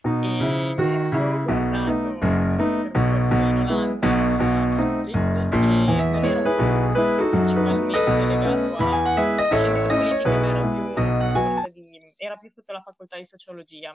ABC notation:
X:1
M:4/4
L:1/8
Q:"Swing" 1/4=164
K:E
V:1 name="Grand piano"
z8 | z8 | z8 | z8 |
(3g e d c [EGB]2 G [EGB] [DFA]- | [DFA] [DFB]2 [ABd]4- [ABd] | (3b g f [GBe] d [Ace] c d c | [EGB]4 d f g a |]
V:2 name="Grand piano" clef=bass
[B,,D]2 [C,E]2 [D,F]2 [C,E]2 | [B,,,B,,]2 [A,B,D]2 [F,,,F,,]2 [A,B,D]2 | [B,,,B,,]2 [B,,,B,,]2 [G,B,E]2 [B,,,B,,]2 | [B,,,B,,]2 [A,=CD]2 [F,,,F,,]2 [^A,,,^A,,]2 |
[E,,E,]2 [G,B,E]2 [B,,,B,,]2 [G,B,]2 | [F,,F,]2 [A,B,D]2 [B,,,B,,]2 [A,B,C]2 | [E,,E,]2 [G,B,E]2 [A,,,A,,]2 [A,CE]2 | [B,,,B,,]2 [G,B,E]2 [B,,,B,,]2 [F,B,F]2 |]